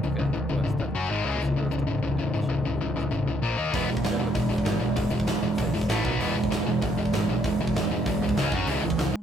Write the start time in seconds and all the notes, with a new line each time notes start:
0.04 C#2 C#3 E3
0.19 C#2 C#3 E3
0.33 C#2 C#3 E3
0.49 C#2 C#3 E3
0.64 G#1 C#3 E3
0.80 C#2 C#3 E3
0.95 F#1 F#3 C#4 F#4
1.09 G#1 G#2 D#3 G#3
1.25 C#2 C#3 E3 G#3
1.40 C#2 C#3 E3
1.56 C#2 C#3 E3
1.71 C#2 C#3 E3
1.87 G#1 C#3 E3
2.03 C#2 C#3 E3
2.18 E2 C#3 E3
2.33 G#2 C#3 E3
2.48 C#2 C#3 E3
2.65 C#2 C#3 E3
2.81 C#2 C#3 E3
2.96 C#2 C#3 E3
3.11 G#1 C#3 E3
3.26 C#2 C#3 E3
3.42 A#1 A#2 F3 A#3
3.57 D#2 D#3 A#3 D#4
3.73 E1 E3 G#3 B3, kick, open hi-hat
3.88 E1 E3 G#3
3.97 kick
4.04 E1 E3 G#3, snare, open hi-hat
4.19 E1 E3 G#3
4.35 B1 E3 G#3, kick, open hi-hat
4.49 E1 E3 G#3
4.58 kick
4.65 G#1 E3 G#3, snare, open hi-hat
4.79 B1 E3 G#3
4.96 E1 E3 G#3, kick, open hi-hat
5.11 E1 E3 G#3
5.20 kick
5.27 E1 E3 G#3, snare, open hi-hat
5.43 E1 E3 G#3
5.58 B1 E3 G#3, kick, open hi-hat
5.72 E1 E3 G#3
5.81 kick
5.89 A1 A2 E3 A3, snare, open hi-hat
6.04 B1 B2 F#3 B3, kick
6.19 E1 E3 G#3 B3, open hi-hat
6.35 E1 E3 G#3
6.44 kick
6.51 E1 E3 G#3, snare, open hi-hat
6.66 E1 E3 G#3
6.82 B1 E3 G#3, kick, open hi-hat
6.98 E1 E3 G#3
7.06 kick
7.13 G#1 E3 G#3, snare, open hi-hat
7.28 B1 E3 G#3
7.44 E1 E3 G#3, kick, open hi-hat
7.59 E1 E3 G#3
7.67 kick
7.75 E1 E3 G#3, snare, open hi-hat
7.91 E1 E3 G#3
8.06 B1 E3 G#3, kick, open hi-hat
8.22 C2 E3 G#3
8.29 kick
8.36 C#2 C#3 G#3 C#4, snare, open hi-hat
8.52 F#1 F#3 C#4 F#4, kick
8.67 C#2 C#3 E3 G#3, open hi-hat
8.82 C#2 C#3 E3
8.90 kick
8.98 C#2 C#3 E3, snare, open hi-hat
9.12 C#2